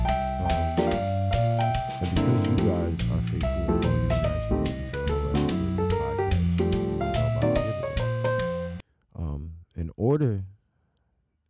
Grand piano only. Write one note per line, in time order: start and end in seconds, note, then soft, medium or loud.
0.05 0.47 E5 medium
0.05 0.44 G5 medium
0.45 0.88 E5 medium
0.45 0.86 G5 medium
0.77 0.90 F3 medium
0.77 0.90 A#3 medium
0.77 0.90 D4 medium
0.77 0.91 G4 medium
0.87 1.30 D5 medium
0.87 1.28 F5 medium
1.31 1.59 D5 medium
1.31 1.60 F5 medium
1.59 2.40 E5 medium
1.59 2.39 G5 medium
2.16 2.58 D3 medium
2.16 2.58 A#3 medium
2.16 2.58 C4 medium
2.16 2.57 E4 medium
2.57 2.82 F3 medium
2.57 2.83 A3 medium
2.57 2.83 E4 medium
2.57 2.83 G4 medium
3.43 3.69 E5 medium
3.68 3.81 F3 medium
3.68 3.81 A3 medium
3.68 3.81 E4 medium
3.68 3.83 G4 medium
3.68 3.81 A4 medium
3.84 4.10 C5 medium
4.10 4.24 E5 loud
4.24 4.89 D#5 medium
4.51 4.63 D#3 medium
4.51 4.64 A3 medium
4.51 4.64 C4 medium
4.51 4.64 G4 medium
4.93 5.07 B4 medium
5.09 5.35 A4 medium
5.34 5.47 D3 medium
5.34 5.47 A3 medium
5.34 5.47 C4 medium
5.34 5.47 F#4 medium
5.51 5.76 E4 medium
5.78 5.91 A4 medium
5.91 6.17 A#4 medium
6.18 6.26 G4 medium
6.59 7.12 F3 medium
6.59 7.12 G3 medium
6.59 7.12 A3 medium
6.59 7.12 G4 medium
7.01 7.14 F5 medium
7.16 7.42 E5 medium
7.42 7.54 D#3 medium
7.42 7.55 A#3 medium
7.42 7.55 C4 medium
7.42 7.55 F#4 medium
7.42 7.55 D5 medium
7.56 7.83 D#5 medium
7.83 7.97 C#5 medium
8.00 8.23 C5 medium
8.24 8.63 C5 loud